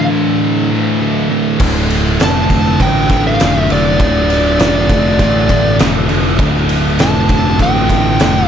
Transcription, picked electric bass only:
1.60 D1
2.21 F1
2.80 A1
3.41 F1
3.70 F1
4.00 D1
4.60 F1
5.20 A1
5.80 F1
6.10 F1
6.39 D1
7.00 F1
7.60 A1
8.20 F1

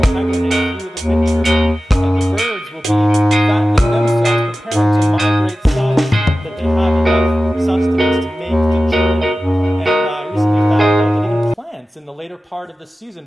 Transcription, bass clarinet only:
0.04 F2
0.98 D#2
1.45 D#2
1.92 F#2
2.86 G#2
3.78 A#2
4.73 G#2
5.20 G#2
5.66 C3
6.59 D#2
7.53 F2
8.47 D#2
8.93 D#2
9.40 F#2
10.34 G#2
11.28 A#2

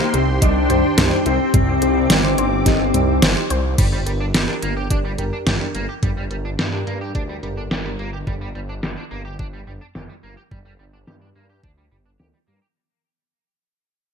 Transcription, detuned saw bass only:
0.14 C2
0.42 C2
0.70 C2
0.98 C2
1.26 C2
1.54 C2
1.82 C2
2.10 G1
2.38 G1
2.66 G1
2.94 C2
3.22 G1
3.50 C2
3.78 G1
4.07 G1
4.35 G1
4.63 G1
4.91 G1
5.19 G1
5.47 G1
5.75 G1
6.03 G1
6.31 G1
6.59 G2
6.87 G2
7.15 D2
7.43 G1
7.71 G1
7.99 G1
8.27 G1
8.55 G1
8.83 G1
9.11 G1
9.39 G1
9.67 G1
9.95 G1
10.24 G1
10.52 G1
10.80 G1
11.08 G2
11.36 G2
11.63 D2
11.92 G1
12.20 D2
12.48 G2

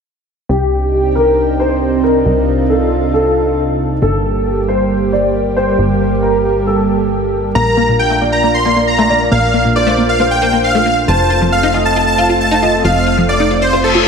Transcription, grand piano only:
0.49 G4
1.15 A#4
1.60 C5
2.04 A#4
2.70 A4
3.14 A4
4.02 A4
4.68 C5
5.13 D5
5.56 C5
6.23 A#4
6.67 A4
7.55 A#4
8.21 D5
8.65 D5
9.09 D5
9.76 C5
10.20 C5
11.08 C5
11.74 D#5
12.18 F5
12.63 D#5
13.29 D5
13.73 C5

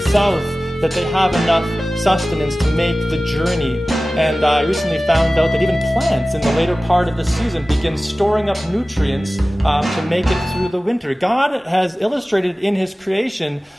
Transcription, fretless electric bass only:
0.05 F1
1.32 A1
2.60 A#1
3.88 D2
5.15 C2
6.42 A#1
7.69 D2
8.97 G2
10.24 F1

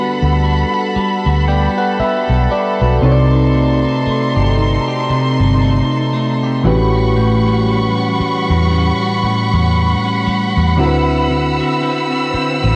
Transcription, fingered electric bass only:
0.22 D2
0.96 muted fingered electric bass stroke
1.26 D2
1.99 muted fingered electric bass stroke
2.29 B1
2.81 B1
3.03 C2
4.07 muted fingered electric bass stroke
4.36 G1
5.10 muted fingered electric bass stroke
5.40 G1
6.65 A1
8.20 muted fingered electric bass stroke
8.50 E2
9.23 muted fingered electric bass stroke
9.53 E2
10.27 muted fingered electric bass stroke
10.57 E2
10.79 D2
12.34 muted fingered electric bass stroke
12.64 A1

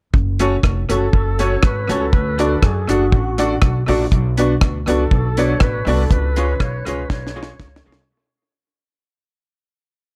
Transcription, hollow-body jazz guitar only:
0.40 A3 C#4 F#4
0.89 A3 C#4 F#4
1.39 A3 C#4 F#4
1.89 A3 C#4 F#4
2.38 A3 D4 F#4
2.89 A3 D4 F#4
3.38 A3 D4 F#4
3.88 A3 D4 F#4
4.38 B3 D4 F#4
4.87 B3 D4 F#4
5.38 B3 D4 F#4
5.87 B3 D4 F#4
6.37 G#3 C#4 F4
6.86 G#3 C#4 F4
7.36 G#3 C#4 F4
7.86 G#3 C#4 F4

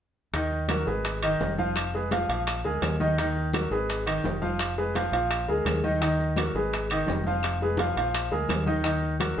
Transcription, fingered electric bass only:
0.33 D#2
0.87 G#1
1.40 F1
2.29 A#1
2.64 D2
2.82 D#2
3.71 G#1
4.24 F1
5.12 A#1
5.48 D2
5.65 D#2
6.54 G#1
7.08 F1
7.96 A#1
8.31 D2
8.50 D#2

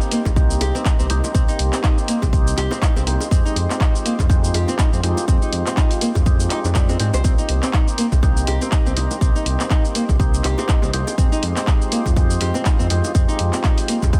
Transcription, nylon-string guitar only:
0.12 A#3
0.61 G4
0.75 C4
0.85 D#4
0.99 C4
1.34 C4
1.48 D#4
1.73 C4
1.84 D#4
2.08 A#3
2.58 G4
2.71 C4
2.82 D#4
2.96 C4
3.32 C4
3.45 D#4
3.70 C4
3.81 D#4
4.05 A#3
4.54 G4
4.69 C4
4.79 D#4
4.93 C4
5.28 C4
5.42 D#4
5.67 C4
5.77 D#4
6.02 A#3
6.51 D#4
6.75 G3
6.89 C4
7.00 C4
7.14 C5
7.24 C4
7.38 D#4
7.63 C4
7.74 D#4
7.98 A#3
8.48 G4
8.62 C4
8.72 D#4
8.86 C4
9.21 C4
9.36 D#4
9.60 C4
9.71 D#4
9.95 A#3
10.44 G4
10.58 C4
10.69 D#4
10.83 C4
11.18 C4
11.32 D#4
11.57 C4
11.67 D#4
11.92 A#3
12.41 G4
12.55 C4
12.66 D#4
12.79 C4
13.15 C4
13.28 D#4
13.53 C4
13.64 D#4
13.89 A#3

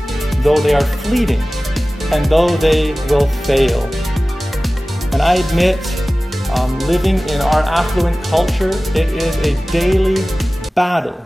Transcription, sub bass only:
0.08 G1
0.21 G1
0.56 G2
0.69 G1
1.04 G1
1.17 G1
1.52 G1
1.65 G1
2.00 G1
2.13 G1
2.48 G2
2.61 G1
2.96 G1
3.09 G1
3.44 G1
3.57 G1
3.92 G1
4.05 G1
4.40 G2
4.53 G1
4.88 G2
5.01 G1
5.36 G1
5.49 G1
5.84 G1
5.97 G1
6.32 G2
6.45 G1
6.80 G1
6.93 G1
7.28 G1
7.41 G1
7.76 G1
7.89 G1
8.24 G2
8.37 G1
8.72 G1
8.85 G1
9.20 G1
9.33 G1
9.68 G1
9.81 G1
10.16 G2
10.29 G1
10.64 G1

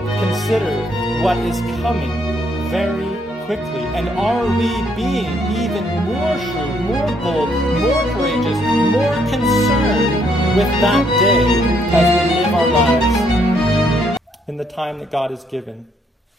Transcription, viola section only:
Already playing: F#4
0.92 F4
1.79 F#4
2.67 F#4
3.13 G#4
3.27 A#4
3.57 A#3 F#4
5.27 G#3 F4
6.10 F#3
6.93 F3 C#4
7.76 D#3 B3
8.58 D#4
9.40 G#3 D#4
10.23 F#3 B3
11.06 F3 B3
11.89 F3 A#3
12.73 F#3
13.57 G#3

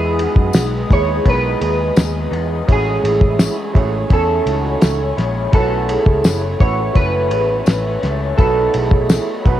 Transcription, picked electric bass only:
Already playing: E2
0.35 F#2
0.54 B1
0.90 D#2
1.25 B1
1.61 D#2
1.97 D#2
2.31 E2
2.68 A1
3.04 A1
3.75 A1
4.10 E2
4.46 C#2
4.83 C#2
5.18 A#1
5.53 B1
6.06 C#2
6.26 F#1
6.60 A1
6.95 F#1
7.32 A1
7.67 A1
8.03 C#2
8.38 B1
8.75 B1
9.45 B1

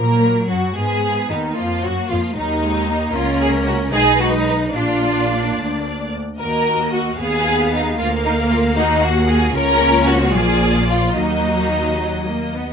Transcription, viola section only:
Already playing: A#3
0.50 F#3
0.76 G#3
1.30 D#3
1.57 F3
1.83 F#3
2.10 F3
2.37 D#3
3.15 A#3 C#4
3.94 G#3 D#4
4.75 A#3 D4
6.38 A#3 F#4
7.19 B3 G#4
7.99 A#3 A#4
8.77 F#4
9.54 A#3 F4
10.34 A#3
11.15 A#3 F#4
12.00 F#3
12.28 A#3
12.57 B3

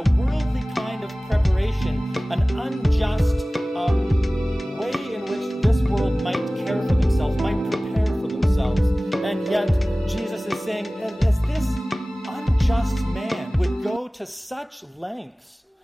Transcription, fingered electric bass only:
0.06 A1
1.32 G1
2.85 E1
4.11 F#1
4.25 E1
5.64 A1
6.90 G1
8.43 E1
9.69 F#1
9.82 E1
11.22 A1
12.48 G1

